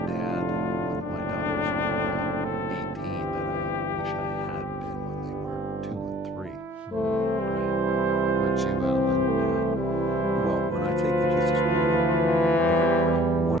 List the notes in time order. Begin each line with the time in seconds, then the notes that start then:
Already playing: F1
0.07 A2 D3 D4 F4
1.02 F#1 A2 D3 C4 D4
2.45 A4
2.94 G1 G2 E3 C4 G4
3.96 D4
4.46 C4
4.95 G2 D3 B3
5.45 C4
5.95 D4
6.44 E4
6.92 C2 E3 A3 C4 C5
7.39 G3
7.85 E4
8.33 F4
8.81 E3 C4 G4 C5
9.28 A3
9.75 E3 G3 E4 C5
10.23 G3
10.70 D2 F3 F4 B4
11.65 E3
12.57 E2 G3 G4 C5
13.49 A4 B4